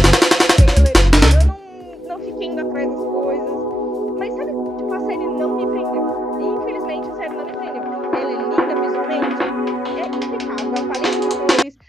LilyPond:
<<
  \new Staff \with { instrumentName = "String machine" } { \time 4/4 \key gis \minor \tempo 4 = 165 r1 | <b dis' fis' gis' b'>1~ | <b dis' fis' gis' b'>1 | <b dis' fis' gis' b'>1~ |
<b dis' fis' gis' b'>1 | <b cis' fis' gis' b'>1~ | <b cis' fis' gis' b'>1 | <b cis' fis' gis' b'>1 | }
  \new Staff \with { instrumentName = "Detuned saw bass" } { \clef bass \time 4/4 \key gis \minor fis,,16 r4. r16 cis,16 r16 fis,,8. cis,8. | r1 | r1 | r1 |
r1 | r1 | r1 | r1 | }
  \new DrumStaff \with { instrumentName = "Drums" } \drummode { \time 4/4 <hh sn>16 <hh sn>16 <hh sn>16 <hh sn>16 <hh sn>16 <hh sn>16 <hh bd>16 sn16 hh16 hh16 <hh sn>8 <hh sn>16 <hh sn>16 hh16 hh16 | r4 r4 r4 r4 | r4 r4 r4 r4 | r4 r4 r4 r4 |
r4 r4 r4 r4 | hh8 hh8 hh8 hh8 hh16 sn16 hh16 hh16 hh8 <hh sn>8 | hh8 hh16 hh16 hh16 sn16 hh16 sn16 r8 hh8 hho8 hh16 hh16 | hh8 hh8 hh8 hh8 hh16 sn16 hh16 hh16 hh8 <hh sn>16 <hh sn>16 | }
>>